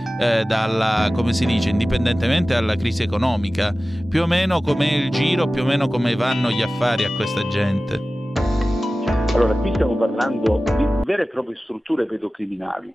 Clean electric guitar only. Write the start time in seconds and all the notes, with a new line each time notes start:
6.31 E4 G4
6.52 G4 B4
6.98 B4 D5
7.23 A4 C5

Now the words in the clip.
eh, dalla, come si dice, indipendentemente dalla crisi economica, più o meno come il giro, più o meno come vanno gli affari a questa gente. Allora, qui stiamo parlando di vere e proprie strutture pedocriminali.